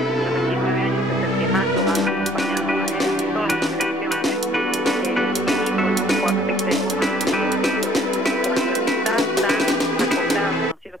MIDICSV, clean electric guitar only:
0, 0, Header, 1, 2, 480
1, 0, Start_track
1, 0, Key_signature, 1, "minor"
1, 0, Tempo, 618557
1, 1370, Time_signature, 4, 2, 24, 8
1, 8315, End_track
2, 0, Start_track
2, 0, Title_t, "Clean electric guitar"
2, 0, Program_c, 0, 27
2, 0, Note_on_c, 0, 48, 69
2, 0, Note_on_c, 0, 59, 54
2, 0, Note_on_c, 0, 62, 60
2, 0, Note_on_c, 0, 64, 58
2, 0, Note_on_c, 0, 67, 73
2, 1347, Note_off_c, 0, 59, 0
2, 1347, Note_off_c, 0, 64, 0
2, 1347, Note_off_c, 0, 67, 0
2, 1348, Note_off_c, 0, 48, 0
2, 1348, Note_off_c, 0, 62, 0
2, 1604, Note_on_c, 0, 71, 92
2, 1609, Note_on_c, 0, 67, 86
2, 1612, Note_on_c, 0, 66, 78
2, 1615, Note_on_c, 0, 62, 83
2, 1772, Note_off_c, 0, 62, 0
2, 1772, Note_off_c, 0, 66, 0
2, 1772, Note_off_c, 0, 67, 0
2, 1772, Note_off_c, 0, 71, 0
2, 1846, Note_on_c, 0, 62, 91
2, 1849, Note_on_c, 0, 66, 72
2, 1852, Note_on_c, 0, 67, 69
2, 1856, Note_on_c, 0, 71, 78
2, 2013, Note_off_c, 0, 62, 0
2, 2013, Note_off_c, 0, 66, 0
2, 2013, Note_off_c, 0, 67, 0
2, 2013, Note_off_c, 0, 71, 0
2, 2085, Note_on_c, 0, 71, 94
2, 2087, Note_on_c, 0, 67, 69
2, 2091, Note_on_c, 0, 66, 66
2, 2095, Note_on_c, 0, 62, 81
2, 2196, Note_off_c, 0, 66, 0
2, 2196, Note_off_c, 0, 67, 0
2, 2197, Note_off_c, 0, 62, 0
2, 2197, Note_off_c, 0, 71, 0
2, 2711, Note_on_c, 0, 71, 102
2, 2714, Note_on_c, 0, 67, 77
2, 2718, Note_on_c, 0, 66, 82
2, 2722, Note_on_c, 0, 62, 83
2, 2837, Note_off_c, 0, 62, 0
2, 2837, Note_off_c, 0, 66, 0
2, 2837, Note_off_c, 0, 67, 0
2, 2838, Note_off_c, 0, 71, 0
2, 2950, Note_on_c, 0, 71, 92
2, 2953, Note_on_c, 0, 67, 77
2, 2958, Note_on_c, 0, 66, 68
2, 2961, Note_on_c, 0, 62, 73
2, 3025, Note_off_c, 0, 62, 0
2, 3025, Note_off_c, 0, 66, 0
2, 3025, Note_off_c, 0, 67, 0
2, 3025, Note_off_c, 0, 71, 0
2, 3190, Note_on_c, 0, 71, 93
2, 3193, Note_on_c, 0, 67, 71
2, 3198, Note_on_c, 0, 66, 79
2, 3201, Note_on_c, 0, 62, 69
2, 3265, Note_off_c, 0, 62, 0
2, 3265, Note_off_c, 0, 66, 0
2, 3265, Note_off_c, 0, 67, 0
2, 3265, Note_off_c, 0, 71, 0
2, 3525, Note_on_c, 0, 71, 99
2, 3530, Note_on_c, 0, 69, 74
2, 3533, Note_on_c, 0, 66, 78
2, 3537, Note_on_c, 0, 62, 79
2, 3747, Note_off_c, 0, 62, 0
2, 3747, Note_off_c, 0, 66, 0
2, 3747, Note_off_c, 0, 69, 0
2, 3747, Note_off_c, 0, 71, 0
2, 3765, Note_on_c, 0, 62, 83
2, 3769, Note_on_c, 0, 66, 65
2, 3774, Note_on_c, 0, 69, 65
2, 3778, Note_on_c, 0, 71, 75
2, 3877, Note_off_c, 0, 62, 0
2, 3877, Note_off_c, 0, 69, 0
2, 3877, Note_off_c, 0, 71, 0
2, 3878, Note_off_c, 0, 66, 0
2, 4007, Note_on_c, 0, 71, 96
2, 4011, Note_on_c, 0, 69, 74
2, 4013, Note_on_c, 0, 66, 73
2, 4015, Note_on_c, 0, 62, 77
2, 4118, Note_off_c, 0, 62, 0
2, 4118, Note_off_c, 0, 66, 0
2, 4118, Note_off_c, 0, 69, 0
2, 4118, Note_off_c, 0, 71, 0
2, 4246, Note_on_c, 0, 62, 77
2, 4251, Note_on_c, 0, 66, 66
2, 4253, Note_on_c, 0, 69, 58
2, 4258, Note_on_c, 0, 71, 72
2, 4467, Note_off_c, 0, 62, 0
2, 4467, Note_off_c, 0, 66, 0
2, 4467, Note_off_c, 0, 69, 0
2, 4467, Note_off_c, 0, 71, 0
2, 4486, Note_on_c, 0, 76, 94
2, 4489, Note_on_c, 0, 69, 81
2, 4492, Note_on_c, 0, 66, 76
2, 4497, Note_on_c, 0, 62, 70
2, 4653, Note_off_c, 0, 62, 0
2, 4653, Note_off_c, 0, 66, 0
2, 4653, Note_off_c, 0, 69, 0
2, 4653, Note_off_c, 0, 76, 0
2, 4723, Note_on_c, 0, 62, 83
2, 4728, Note_on_c, 0, 66, 77
2, 4733, Note_on_c, 0, 69, 72
2, 4736, Note_on_c, 0, 71, 81
2, 4892, Note_off_c, 0, 62, 0
2, 4892, Note_off_c, 0, 66, 0
2, 4892, Note_off_c, 0, 71, 0
2, 4893, Note_off_c, 0, 69, 0
2, 5445, Note_on_c, 0, 64, 85
2, 5448, Note_on_c, 0, 71, 95
2, 5453, Note_on_c, 0, 67, 73
2, 5455, Note_on_c, 0, 60, 82
2, 5612, Note_off_c, 0, 60, 0
2, 5612, Note_off_c, 0, 64, 0
2, 5612, Note_off_c, 0, 67, 0
2, 5613, Note_off_c, 0, 71, 0
2, 5685, Note_on_c, 0, 60, 88
2, 5690, Note_on_c, 0, 67, 77
2, 5693, Note_on_c, 0, 71, 92
2, 5696, Note_on_c, 0, 64, 72
2, 5852, Note_off_c, 0, 64, 0
2, 5853, Note_off_c, 0, 60, 0
2, 5853, Note_off_c, 0, 67, 0
2, 5853, Note_off_c, 0, 71, 0
2, 5925, Note_on_c, 0, 64, 71
2, 5929, Note_on_c, 0, 71, 90
2, 5932, Note_on_c, 0, 67, 69
2, 5935, Note_on_c, 0, 60, 78
2, 6037, Note_off_c, 0, 60, 0
2, 6037, Note_off_c, 0, 64, 0
2, 6037, Note_off_c, 0, 67, 0
2, 6037, Note_off_c, 0, 71, 0
2, 6406, Note_on_c, 0, 64, 75
2, 6408, Note_on_c, 0, 71, 101
2, 6411, Note_on_c, 0, 67, 78
2, 6413, Note_on_c, 0, 60, 79
2, 6572, Note_off_c, 0, 60, 0
2, 6572, Note_off_c, 0, 64, 0
2, 6572, Note_off_c, 0, 67, 0
2, 6572, Note_off_c, 0, 71, 0
2, 6644, Note_on_c, 0, 60, 83
2, 6650, Note_on_c, 0, 67, 76
2, 6655, Note_on_c, 0, 71, 86
2, 6658, Note_on_c, 0, 64, 69
2, 6813, Note_off_c, 0, 60, 0
2, 6813, Note_off_c, 0, 64, 0
2, 6813, Note_off_c, 0, 67, 0
2, 6813, Note_off_c, 0, 71, 0
2, 6885, Note_on_c, 0, 64, 73
2, 6888, Note_on_c, 0, 71, 81
2, 6892, Note_on_c, 0, 67, 69
2, 6894, Note_on_c, 0, 60, 66
2, 6997, Note_off_c, 0, 60, 0
2, 6997, Note_off_c, 0, 64, 0
2, 6997, Note_off_c, 0, 67, 0
2, 6997, Note_off_c, 0, 71, 0
2, 7365, Note_on_c, 0, 64, 90
2, 7368, Note_on_c, 0, 71, 100
2, 7371, Note_on_c, 0, 67, 72
2, 7374, Note_on_c, 0, 60, 85
2, 7532, Note_off_c, 0, 60, 0
2, 7532, Note_off_c, 0, 64, 0
2, 7532, Note_off_c, 0, 67, 0
2, 7532, Note_off_c, 0, 71, 0
2, 7845, Note_on_c, 0, 64, 92
2, 7848, Note_on_c, 0, 71, 107
2, 7851, Note_on_c, 0, 67, 82
2, 7855, Note_on_c, 0, 60, 90
2, 8012, Note_off_c, 0, 60, 0
2, 8012, Note_off_c, 0, 64, 0
2, 8012, Note_off_c, 0, 67, 0
2, 8012, Note_off_c, 0, 71, 0
2, 8315, End_track
0, 0, End_of_file